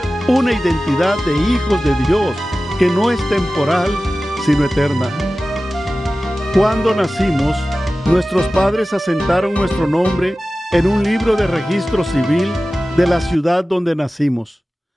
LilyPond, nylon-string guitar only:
\new Staff \with { instrumentName = "Nylon-string guitar" } { \time 4/4 \key c \minor \tempo 4 = 90 << { <c' ees' aes'>8. r16 <c' ees' aes'>8. <c' ees' aes'>8. <c' ees' aes'>8 r16 <c' ees' aes'>8 <f b d'>16~ | <f b d'>8. <f b d'>8 <f b d'>8. <f b d'>16 r16 <f b d'>8 r16 <f b d'>8 <g bes ees'>16~ | <g bes ees'>8. <g bes ees'>8 <g bes ees'>8 <g bes ees'>16 <g bes ees'>8. <g bes ees'>8 <g bes ees'>8 <g bes ees'>16 | <g bes c'>16 r16 <g bes c'>16 <g bes c'>16 r8. <g bes c'>16 r16 <g bes c'>16 <g bes c'>16 r16 <g bes c'>16 r8. |
\key c \major <g b e'>8. <g b e'>8. <g b e'>8 <g b e'>8 r16 <g b e'>8 <g b e'>8. | } \\ { f4 c4 f4 c4 | g,4 d4 g,4 d4 | c4 g,4 c4 g,4 | r1 |
c4 g,4 c4 g,4 | } >> }